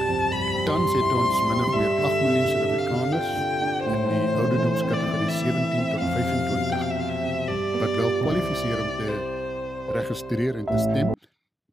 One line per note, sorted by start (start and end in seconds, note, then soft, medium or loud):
0.00 1.69 C2 soft
0.00 0.23 G2 soft
0.00 0.34 A5 medium
0.08 0.32 F2 soft
0.31 0.69 G2 soft
0.31 0.68 B5 medium
0.54 0.92 C4 soft
0.67 1.75 C6 medium
0.78 1.15 G2 soft
1.01 1.39 E4 soft
1.25 1.63 G2 soft
1.49 1.73 C4 soft
1.73 3.82 G2 soft
1.73 2.80 E5 medium
1.98 2.36 D3 soft
2.22 2.45 C3 soft
2.45 2.82 D3 soft
2.68 3.05 D4 soft
2.78 3.14 F5 medium
2.91 3.28 D3 soft
3.13 3.52 F4 soft
3.13 3.84 G5 medium
3.37 3.75 D3 soft
3.62 3.86 D4 soft
3.84 5.98 A2 soft
3.84 4.95 C5 medium
4.10 4.48 E3 soft
4.35 4.58 D3 soft
4.58 4.97 E3 soft
4.83 5.21 C4 soft
4.93 5.30 D5 medium
5.07 5.45 E3 soft
5.29 5.68 E4 soft
5.29 5.99 E5 medium
5.55 5.92 E3 soft
5.78 6.01 C4 soft
6.00 7.44 F2 soft
6.00 6.73 F5 medium
6.25 6.63 C3 soft
6.50 6.73 B2 soft
6.72 7.12 C3 soft
6.72 6.83 G5 soft
6.82 6.92 F5 medium
6.91 7.02 E5 soft
6.97 7.37 C4 soft
6.97 7.11 F5 soft
7.09 7.50 E5 medium
7.23 7.48 C3 soft
7.48 8.24 G2 soft
7.48 8.26 D5 medium
7.74 8.16 B3 soft
8.00 8.24 F4 soft
8.00 8.23 G4 soft
8.21 10.62 C2 soft
8.21 10.63 C4 soft
8.21 10.64 E4 soft
8.21 10.64 G4 soft
8.26 9.09 D5 medium
9.08 10.30 C5 soft
9.88 10.69 C5 soft
10.68 11.06 A1 soft
10.68 11.06 A2 soft
10.68 11.14 E5 medium
11.08 11.14 C4 soft
11.08 11.14 E4 soft
11.08 11.14 A4 soft